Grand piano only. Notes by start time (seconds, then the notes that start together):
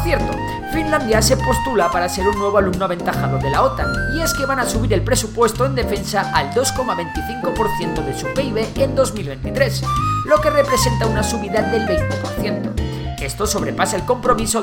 0.19 F3 A#3 D#4 G#4 C5
0.73 D3 G#3 G4 C5 D#5
1.12 D#3 G#3 D4 G4 A#4
2.59 D#3 G#3 D4 G4 A#4
2.99 G3 C4 F4 A#4 F5
3.80 G3 C4 F4 A#4 D5
4.61 G3 C4 F4 A#4 D5
5.81 G3 C4 F4 A#4 D5
7.42 F3 A#3 D#4 A4 C5
7.82 F3 A#3 D#4 G#4 A#4
8.36 D#3 G#3 D4 G4 A#4
8.76 F3 A#3 D#4 G#4 D5
9.44 G#3 D4 G4 C5 D#5
11.03 G3 C4 F4 A#4 D5
11.57 D#3 G#3 D4 G4 A#4
12.37 G3 C4 F4 A#4 D5
12.77 F3 A#3 D#4 A4
13.06 F5
13.47 D5
13.59 C3 F3 A#3 D#4
13.86 A5
14.25 D#3 A3 D4 G4 F5